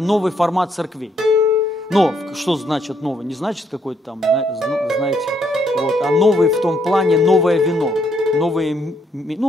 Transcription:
0.00 0.48 D4 medium
1.18 1.94 A4 medium
1.92 3.48 D4 medium
4.23 4.59 E5 medium
4.62 4.88 D5 medium
4.90 5.12 C#5 medium
5.13 5.27 B4 medium
5.28 5.41 C#5 medium
5.42 5.54 D5 medium
5.54 5.66 C#5 medium
5.67 5.77 B4 medium
5.77 5.89 C#5 medium
5.89 6.03 B4 medium
6.04 6.31 A4 medium
6.32 6.53 A4 medium
6.53 6.86 B4 medium
6.86 6.93 A4 medium
6.95 7.00 A4 soft
7.01 7.08 A4 soft
7.11 7.15 A4 soft
7.17 7.24 A4 soft
7.25 7.32 A4 soft
7.34 7.40 A4 soft
7.41 7.47 A4 soft
7.51 7.56 A4 soft
7.59 7.64 A4 soft
7.66 7.71 A4 soft
7.72 7.77 A4 soft
7.80 7.85 A4 soft
7.87 7.93 A4 soft
7.96 8.01 A4 soft
8.04 8.08 A4 soft
8.12 8.16 A4 soft
8.19 8.23 A4 soft
8.26 8.31 A4 soft
8.33 8.38 A4 soft

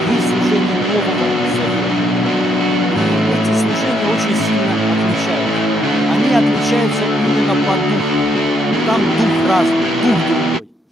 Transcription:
0.09 0.81 B2 loud
0.09 0.80 F#3 loud
0.09 0.47 B3 loud
0.09 0.45 D4 loud
0.09 0.44 F#4 loud
0.46 0.80 B3 medium
0.46 0.82 D4 medium
0.46 0.82 F#4 medium
0.81 1.52 F#3 medium
0.81 1.18 B3 medium
0.81 1.17 D4 medium
0.81 1.16 F#4 medium
1.17 1.53 B3 medium
1.17 1.54 D4 medium
1.17 1.54 F#4 medium
1.52 2.25 B2 medium
1.52 2.23 F#3 medium
1.52 1.89 B3 medium
1.52 1.89 D4 loud
1.52 1.88 F#4 medium
1.89 2.23 B3 medium
1.89 2.25 D4 medium
1.89 2.25 F#4 medium
2.24 2.94 F#3 medium
2.24 2.62 B3 medium
2.24 2.61 D4 medium
2.24 2.59 F#4 medium
2.60 2.96 B3 medium
2.60 2.95 D4 medium
2.60 2.94 F#4 medium
2.96 3.68 A2 loud
2.96 3.67 E3 loud
2.96 3.34 A3 loud
2.96 3.33 C#4 loud
2.96 3.31 E4 loud
3.32 3.68 A3 medium
3.32 3.69 C#4 medium
3.32 3.69 E4 medium
3.68 4.38 E3 medium
3.68 4.04 A3 medium
3.68 4.04 C#4 loud
3.68 4.02 E4 medium
4.03 4.38 A3 medium
4.03 4.39 C#4 medium
4.03 4.40 E4 medium
4.39 5.12 A2 medium
4.39 5.10 E3 medium
4.39 4.77 A3 medium
4.39 4.76 C#4 loud
4.39 4.75 E4 loud
4.76 5.12 A3 medium
4.76 5.13 C#4 medium
4.76 5.13 E4 medium
5.12 5.82 E3 medium
5.12 5.48 A3 medium
5.12 5.47 C#4 medium
5.12 5.45 E4 medium
5.46 5.83 A3 medium
5.46 5.82 C#4 medium
5.46 5.81 E4 medium
5.83 6.53 D3 loud
5.83 6.20 A3 loud
5.83 6.18 D4 loud
5.83 6.18 F#4 loud
6.19 6.55 A3 medium
6.19 6.56 D4 medium
6.19 6.57 F#4 medium
6.54 7.24 D3 medium
6.54 6.92 A3 medium
6.54 6.90 D4 medium
6.54 6.90 F#4 medium
6.91 7.25 A3 medium
6.91 7.26 D4 medium
6.91 7.27 F#4 medium
7.25 7.98 D3 medium
7.25 7.63 A3 medium
7.25 7.62 D4 loud
7.25 7.61 F#4 loud
7.62 7.98 A3 medium
7.62 7.99 D4 medium
7.62 7.99 F#4 medium
7.99 8.69 D3 medium
7.99 8.36 A3 medium
7.99 8.34 D4 medium
7.99 8.34 F#4 medium
8.35 8.70 A3 medium
8.35 8.70 D4 medium
8.35 8.70 F#4 medium
8.72 9.44 E3 loud
8.72 9.11 B3 loud
8.72 9.09 E4 loud
8.72 9.07 G4 loud
9.09 9.45 B3 medium
9.09 9.46 E4 medium
9.09 9.47 G4 medium
9.45 10.14 E3 medium
9.45 9.83 B3 medium
9.45 9.81 E4 medium
9.45 9.80 G4 medium
9.81 10.16 B3 medium
9.81 10.16 E4 medium
9.81 10.18 G4 medium
10.15 10.61 E3 medium
10.15 10.55 B3 medium
10.15 10.53 E4 medium
10.15 10.51 G4 loud
10.53 10.61 B3 medium
10.53 10.61 E4 medium
10.53 10.61 G4 medium

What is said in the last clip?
есть служение Нового Завета. И эти служения очень сильно отличаются они отличаются именно по духу. Там дух разный, дух другой.